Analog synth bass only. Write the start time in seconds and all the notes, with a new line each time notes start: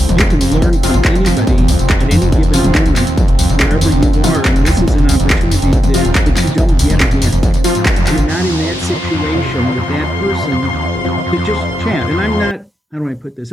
0.09 F1
0.30 D#1
0.41 F2
0.52 F1
0.83 F1
0.94 G#1
1.26 F1
1.58 F1
1.69 C2
1.79 F1
2.01 D#1
2.11 F2
2.22 F1
2.54 F1
2.65 D#1
2.86 C2
3.28 F1
3.39 C2
3.50 F1
3.71 D#1
3.81 F2
3.92 F1
4.56 F1
4.66 C2
4.77 D#1
4.99 F1
5.09 C2
5.20 F1
5.41 D#1
5.52 F2
5.62 F1
5.94 F1
6.05 D#1
6.26 C2
6.69 F1
6.79 C2
6.90 F1
7.11 D#1
7.22 F2
7.33 F1
8.18 G#1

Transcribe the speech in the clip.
you can learn from anybody at any given moment wherever you are, and this is an opportunity that that you don't get again you're not in that situation with that person to just chat. And I'm not how do I put this?